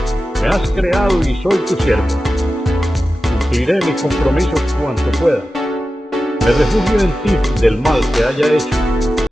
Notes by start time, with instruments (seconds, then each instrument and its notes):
Already playing: sub bass D1, synth keys B3 E4 F#4 A4
0.06 shaker
0.35 sub bass E1, synth keys B3 E4 F#4 A4, shaker
0.52 cross-stick, shaker
0.64 kick, shaker
0.93 sub bass D1, synth keys B3 E4 F#4 A4, kick, cross-stick, shaker
1.10 cross-stick, shaker
1.22 kick, shaker
1.50 synth keys B3 E4 F#4 A4, cross-stick, shaker
1.67 shaker
1.79 sub bass C#2, synth keys B3 C#4 E4 A4, kick, shaker
2.09 shaker
2.25 sub bass C#2, synth keys B3 C#4 E4 A4, kick, cross-stick, shaker
2.37 shaker
2.66 sub bass E2, synth keys B3 C#4 E4 A4, kick, shaker
2.83 cross-stick, shaker
2.95 kick, shaker
3.24 sub bass C#2, synth keys B3 C#4 E4 A4, kick, cross-stick, shaker
3.41 cross-stick, shaker
3.53 shaker
3.81 synth keys B3 C#4 E4 A4, cross-stick, shaker
3.98 shaker
4.10 sub bass B1, synth keys C#4 D4 F#4 A4, kick, shaker
4.40 shaker
4.56 sub bass B1, synth keys C#4 D4 F#4 A4, cross-stick, shaker
4.68 shaker
4.97 sub bass C#2, synth keys C#4 D4 F#4 A4, shaker
5.13 cross-stick, shaker
5.55 synth keys C#4 D4 F#4 A4
6.12 synth keys C#4 D4 F#4 A4
6.41 sub bass E1, synth keys B3 D4 F#4 A4, kick, crash, shaker
6.70 shaker
6.86 sub bass E1, synth keys B3 D4 F#4 A4, kick, cross-stick, shaker
6.98 shaker
7.27 sub bass F#1, synth keys B3 D4 F#4 A4, kick, shaker
7.44 cross-stick, shaker
7.57 kick, shaker
7.85 sub bass E1, synth keys B3 D4 F#4 A4, kick, cross-stick, open hi-hat, shaker
8.02 cross-stick, shaker
8.14 clap, shaker
8.43 synth keys B3 D4 F#4 A4, cross-stick, shaker
8.59 shaker
8.72 sub bass D1, synth keys B3 E4 F#4 A4, kick, shaker
9.01 shaker
9.17 sub bass D1, synth keys B3 E4 F#4 A4, cross-stick, shaker